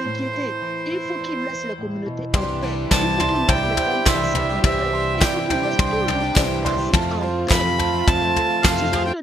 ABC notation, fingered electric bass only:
X:1
M:4/4
L:1/8
Q:1/4=105
K:C
V:1 name="Fingered electric bass" clef=bass
z8 | C,,2 C,,2 C,, z C,,2 | C,,2 C,2 C,,2 C,,2 | F,,2 F,,2 F,, z F,,2 |]